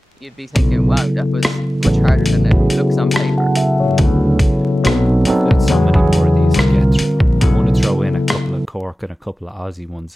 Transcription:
0.55 0.95 B1 medium
0.55 1.70 C#3 medium
0.55 1.71 F#3 medium
0.55 1.71 B3 medium
0.55 1.72 E4 medium
0.55 1.72 A4 medium
0.55 kick medium
0.55 closed hi-hat medium
0.97 closed hi-hat soft
1.43 cross-stick medium
1.43 closed hi-hat medium
1.83 2.67 A1 medium
1.83 2.42 C#3 medium
1.83 2.42 F#3 medium
1.83 2.43 B3 medium
1.83 2.43 E4 medium
1.83 2.44 A4 medium
1.83 closed hi-hat soft
2.08 kick medium
2.26 closed hi-hat medium
2.50 3.83 C#3 medium
2.50 3.83 F#3 medium
2.50 3.83 B3 medium
2.50 3.84 E4 medium
2.50 2.58 F#4 medium
2.50 kick medium
2.59 3.87 G#4 medium
2.70 closed hi-hat medium
3.11 3.35 A5 soft
3.11 closed hi-hat medium
3.16 cross-stick medium
3.38 3.56 F#5 medium
3.55 3.78 E5 medium
3.55 closed hi-hat medium
3.80 4.20 C#5 soft
3.98 4.38 D2 medium
3.98 4.84 C#3 medium
3.98 4.83 F#3 medium
3.98 4.84 B3 medium
3.98 4.85 E4 medium
3.98 4.86 A4 medium
3.98 kick medium
3.98 closed hi-hat medium
4.39 kick medium
4.39 closed hi-hat soft
4.84 5.24 B1 medium
4.84 5.23 F#3 medium
4.84 5.23 B3 medium
4.84 5.23 C4 medium
4.84 5.24 D#4 medium
4.84 5.24 A4 medium
4.84 cross-stick medium
4.84 closed hi-hat medium
5.25 5.70 F#3 medium
5.25 5.70 B3 medium
5.25 5.71 C4 medium
5.25 5.71 D#4 medium
5.25 muted fingered electric bass stroke soft
5.25 closed hi-hat soft
5.30 5.71 A4 medium
5.51 5.72 C2 medium
5.51 kick medium
5.68 6.53 E2 medium
5.68 5.90 C#3 medium
5.68 5.91 F#3 medium
5.68 5.91 B3 medium
5.68 closed hi-hat medium
5.72 5.92 E4 medium
5.72 5.92 G#4 medium
5.93 6.56 C#3 medium
5.93 6.56 F#3 medium
5.93 6.57 B3 medium
5.93 6.57 E4 medium
5.93 6.57 G#4 medium
5.93 kick medium
6.13 closed hi-hat medium
6.54 6.95 C2 medium
6.54 7.32 D3 medium
6.54 7.33 G3 medium
6.54 7.33 C4 medium
6.54 7.34 F4 medium
6.54 closed hi-hat medium
6.59 7.34 A#4 medium
6.59 cross-stick medium
6.99 closed hi-hat medium
7.20 7.39 A#1 medium
7.20 kick medium
7.41 7.81 B1 medium
7.41 8.56 C#3 medium
7.41 8.57 F#3 medium
7.41 8.57 B3 medium
7.41 8.57 E4 medium
7.41 8.58 A4 medium
7.41 kick medium
7.41 closed hi-hat medium
7.83 closed hi-hat medium
8.28 cross-stick medium
8.28 closed hi-hat medium

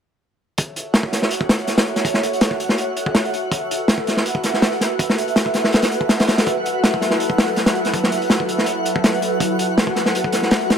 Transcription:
0.57 6.42 F#4 medium
0.57 10.78 F#4 medium
0.57 10.78 A4 medium
0.57 3.49 C#5 medium
0.57 9.37 E5 medium
0.57 10.78 F#5 medium
0.57 kick medium
0.57 closed hi-hat medium
0.76 closed hi-hat medium
0.94 snare loud
0.94 closed hi-hat medium
1.03 kick medium
1.12 snare soft
1.12 closed hi-hat medium
1.22 snare soft
1.31 closed hi-hat medium
1.41 kick medium
1.49 snare loud
1.49 closed hi-hat medium
1.59 closed hi-hat soft
1.67 snare soft
1.67 closed hi-hat medium
1.78 snare medium
1.78 closed hi-hat medium
1.86 closed hi-hat soft
1.96 snare soft
1.96 closed hi-hat medium
2.05 kick loud
2.05 closed hi-hat medium
2.14 snare soft
2.23 closed hi-hat medium
2.33 closed hi-hat soft
2.41 snare loud
2.41 closed hi-hat medium
2.51 kick medium
2.60 closed hi-hat medium
2.69 snare medium
2.78 closed hi-hat medium
2.97 closed hi-hat medium
3.06 kick medium
3.15 snare loud
3.15 closed hi-hat medium
3.25 closed hi-hat soft
3.34 closed hi-hat medium
3.51 10.78 B4 medium
3.51 kick medium
3.51 closed hi-hat medium
3.71 closed hi-hat medium
3.88 snare loud
3.88 closed hi-hat medium
3.98 kick medium
4.07 snare soft
4.07 closed hi-hat medium
4.17 snare soft
4.26 closed hi-hat medium
4.35 kick medium
4.43 snare soft
4.43 closed hi-hat medium
4.54 snare soft
4.62 snare loud
4.62 closed hi-hat medium
4.73 closed hi-hat soft
4.81 snare soft
4.81 closed hi-hat medium
4.99 kick loud
4.99 closed hi-hat medium
5.10 snare medium
5.18 closed hi-hat medium
5.28 closed hi-hat soft
5.36 snare loud
5.36 closed hi-hat medium
5.46 kick medium
5.54 snare soft
5.54 closed hi-hat medium
5.64 snare medium
5.72 snare medium
5.72 closed hi-hat medium
5.82 snare medium
5.82 closed hi-hat medium
5.92 closed hi-hat medium
6.01 kick medium
6.09 snare loud
6.09 closed hi-hat medium
6.20 snare medium
6.20 closed hi-hat medium
6.28 snare medium
6.28 closed hi-hat medium
6.38 snare medium
6.38 closed hi-hat medium
6.46 10.78 F#3 medium
6.46 10.78 E4 medium
6.46 kick loud
6.46 closed hi-hat medium
6.66 closed hi-hat medium
6.84 snare loud
6.84 closed hi-hat medium
6.94 kick medium
7.01 snare soft
7.01 closed hi-hat medium
7.11 snare soft
7.20 closed hi-hat medium
7.30 kick medium
7.38 snare loud
7.38 closed hi-hat medium
7.48 closed hi-hat soft
7.56 snare soft
7.56 closed hi-hat medium
7.66 snare medium
7.66 closed hi-hat medium
7.75 closed hi-hat soft
7.85 snare soft
7.85 closed hi-hat medium
7.94 kick medium
7.94 closed hi-hat medium
8.04 snare soft
8.12 closed hi-hat medium
8.22 closed hi-hat soft
8.30 snare loud
8.30 closed hi-hat medium
8.40 kick medium
8.49 closed hi-hat medium
8.58 snare soft
8.66 closed hi-hat medium
8.85 closed hi-hat medium
8.96 kick medium
9.04 snare loud
9.04 closed hi-hat medium
9.14 closed hi-hat soft
9.22 closed hi-hat medium
9.40 10.78 F#5 medium
9.40 kick loud
9.40 closed hi-hat medium
9.59 closed hi-hat medium
9.78 snare loud
9.78 closed hi-hat medium
9.87 kick medium
9.96 snare soft
9.96 closed hi-hat medium
10.06 snare soft
10.15 closed hi-hat medium
10.24 kick medium
10.32 snare soft
10.32 closed hi-hat medium
10.42 snare soft
10.51 snare loud
10.51 closed hi-hat medium
10.61 closed hi-hat soft
10.70 snare loud
10.70 closed hi-hat medium

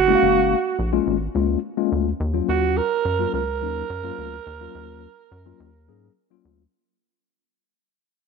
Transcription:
0.00 0.15 F#1 loud
0.00 0.79 F#4 medium
0.08 0.54 G#3 medium
0.08 0.54 A#3 medium
0.08 0.54 C#4 medium
0.08 0.15 E4 medium
0.15 0.57 F5 medium
0.23 0.54 F#1 medium
0.79 1.00 A#1 medium
0.92 1.15 G#3 loud
0.92 1.16 A#3 medium
0.92 1.16 C#4 medium
0.92 1.16 F4 loud
1.07 1.28 G#1 loud
1.35 1.56 C#2 medium
1.35 1.58 G#3 medium
1.35 1.58 A#3 medium
1.35 1.58 C#4 medium
1.35 1.58 F4 medium
1.77 2.08 G#3 loud
1.77 2.08 A#3 medium
1.77 2.08 C#4 medium
1.77 2.08 F4 loud
1.92 2.13 D2 medium
2.20 2.41 D#2 loud
2.34 2.80 F#3 medium
2.34 2.80 A#3 medium
2.34 2.80 C#4 medium
2.34 2.80 F4 medium
2.49 2.80 D#2 loud
2.49 2.79 F#4 medium
2.77 3.34 A#4 loud
3.05 3.26 F#2 medium
3.19 3.42 F#3 medium
3.19 3.42 A#3 medium
3.19 3.42 C#4 medium
3.19 3.42 F4 medium
3.33 3.63 C#2 loud
3.33 6.13 A#4 loud
3.61 3.83 D#2 loud
3.61 3.84 F#3 medium
3.61 3.84 A#3 medium
3.61 3.85 C#4 medium
3.61 3.85 D#4 medium
3.90 4.11 F#2 loud
4.03 4.34 F#3 medium
4.03 4.34 A#3 loud
4.03 4.34 C#4 medium
4.03 4.35 F4 loud
4.18 4.39 D2 medium
4.47 4.68 D#2 loud
4.61 5.06 F#3 medium
4.61 5.06 A#3 medium
4.61 5.07 C#4 medium
4.61 5.07 F4 loud
4.75 5.07 D#2 loud
5.32 5.53 F#2 loud
5.46 5.68 F#3 loud
5.46 5.69 A#3 medium
5.46 5.69 C#4 medium
5.46 5.69 F4 loud
5.60 5.90 D#2 loud
5.88 6.09 G#2 medium
5.88 6.11 F#3 medium
5.88 6.11 A#3 medium
5.88 6.11 C#4 medium
5.88 6.11 G#4 medium
6.31 6.61 F#3 loud
6.31 6.61 A#3 medium
6.31 6.61 C#4 medium
6.31 6.61 F4 loud
6.45 6.66 D2 medium

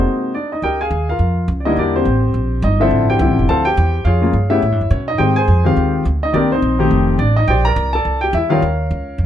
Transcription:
0.00 0.33 C3 medium
0.00 0.33 G#3 medium
0.00 0.33 A#3 soft
0.00 0.49 D#4 soft
0.00 0.33 F#4 medium
0.00 0.32 C5 medium
0.35 0.51 D4 medium
0.35 0.51 D5 medium
0.52 0.63 D#4 medium
0.52 0.62 D#5 medium
0.62 0.90 C#2 medium
0.62 0.80 G4 medium
0.62 0.80 A#4 medium
0.62 0.80 D#5 medium
0.62 0.79 G5 medium
0.81 1.07 G#4 medium
0.81 1.08 F5 medium
0.81 1.07 G#5 medium
0.91 1.18 D#2 medium
1.09 1.47 F4 medium
1.09 1.47 A#4 medium
1.09 1.46 F5 medium
1.19 1.47 F2 medium
1.48 1.76 C#2 medium
1.60 1.65 D5 medium
1.65 2.04 D3 medium
1.65 2.04 G3 medium
1.65 2.04 A#3 medium
1.65 1.77 D#4 medium
1.65 2.04 E4 medium
1.65 1.77 D#5 medium
1.76 2.05 E2 medium
1.76 1.95 D4 medium
1.76 1.95 G4 medium
1.76 1.95 A#4 medium
1.76 1.96 D5 medium
1.96 2.60 C4 medium
1.96 2.60 G4 medium
1.96 2.66 C5 medium
2.05 2.33 A1 medium
2.34 2.62 A#1 medium
2.62 2.90 G1 medium
2.62 2.80 D#4 medium
2.62 2.81 D#5 medium
2.80 3.18 D3 medium
2.80 3.18 F3 medium
2.80 3.18 C4 medium
2.80 3.18 E4 medium
2.80 3.08 A4 medium
2.80 3.08 C5 medium
2.80 3.07 E5 medium
2.91 3.19 A1 medium
3.10 3.47 G4 medium
3.10 3.47 C5 medium
3.10 3.46 G5 medium
3.19 3.29 C2 medium
3.19 3.62 D3 medium
3.19 3.62 F3 medium
3.19 3.63 C4 medium
3.19 3.63 E4 medium
3.29 3.38 A1 medium
3.39 3.48 F1 medium
3.49 3.76 D2 medium
3.49 3.66 A4 medium
3.49 3.65 C5 medium
3.49 3.65 F5 medium
3.49 3.66 A5 loud
3.65 4.03 G4 medium
3.65 4.03 C5 medium
3.65 4.06 G5 loud
3.77 4.04 E2 medium
4.05 4.33 F2 medium
4.05 4.21 F4 medium
4.05 4.48 G#4 medium
4.05 4.49 C#5 medium
4.05 4.52 F5 medium
4.21 4.32 C#3 medium
4.21 4.33 G#3 medium
4.21 4.33 A#3 medium
4.21 4.33 F4 medium
4.33 4.61 G2 medium
4.50 4.61 C#3 medium
4.50 4.61 A3 medium
4.50 4.61 B3 medium
4.50 4.89 E4 medium
4.50 4.61 G4 medium
4.50 4.89 C#5 medium
4.50 4.92 E5 medium
4.62 4.72 A2 medium
4.72 4.80 G2 medium
4.81 4.90 E2 medium
4.91 5.19 B2 medium
4.91 5.08 C#4 medium
4.91 5.07 C#5 medium
5.08 5.20 D#4 medium
5.08 5.18 D#5 medium
5.18 5.47 G#2 medium
5.18 5.34 D#3 medium
5.18 5.35 G#3 medium
5.18 5.35 C4 medium
5.18 5.35 G4 medium
5.18 5.36 C5 medium
5.18 5.36 D#5 medium
5.18 5.35 G5 medium
5.36 5.64 G#4 medium
5.36 5.64 C5 medium
5.36 5.66 G#5 loud
5.48 5.76 F2 medium
5.64 6.02 D#3 medium
5.64 6.03 G#3 medium
5.64 6.03 C4 medium
5.64 6.04 F4 medium
5.64 6.03 G4 medium
5.64 6.04 C5 medium
5.64 6.03 F5 medium
5.76 6.04 D#2 medium
6.05 6.33 D2 medium
6.23 6.35 D#4 medium
6.23 6.34 D#5 medium
6.33 6.62 C2 medium
6.33 6.49 D#3 medium
6.33 6.49 A#3 medium
6.33 6.49 C4 medium
6.33 6.51 D4 medium
6.33 6.50 G4 medium
6.33 6.51 A#4 medium
6.33 6.51 D5 medium
6.52 6.78 C4 medium
6.52 7.17 D#4 medium
6.52 7.16 C5 medium
6.62 6.90 A#1 medium
6.79 7.17 D#3 medium
6.79 7.17 A3 medium
6.79 7.17 C4 medium
6.79 7.17 G4 medium
6.91 7.18 F1 medium
7.19 7.47 A1 medium
7.19 7.36 D4 medium
7.19 7.35 D5 medium
7.36 7.48 D#4 medium
7.36 7.48 D#5 medium
7.48 7.75 A#1 medium
7.48 7.65 G4 medium
7.48 7.65 C5 medium
7.48 7.65 D5 medium
7.48 7.64 G5 loud
7.65 7.93 A#4 medium
7.65 7.93 D5 medium
7.65 7.92 A#5 loud
7.76 8.04 C2 medium
7.93 8.21 A4 medium
7.93 8.21 D5 medium
7.93 8.20 A5 loud
8.05 8.32 C2 medium
8.21 8.34 G4 medium
8.21 8.33 G5 medium
8.33 8.61 E2 medium
8.33 8.51 E4 medium
8.33 8.52 E5 medium
8.49 8.60 D#3 medium
8.49 8.61 G3 medium
8.49 8.61 C#4 medium
8.49 8.61 F4 medium
8.49 9.25 A#4 medium
8.49 9.25 C#5 medium
8.49 9.25 F5 medium
8.62 8.90 D#2 medium
8.91 9.18 C#2 medium
9.18 9.25 F2 medium

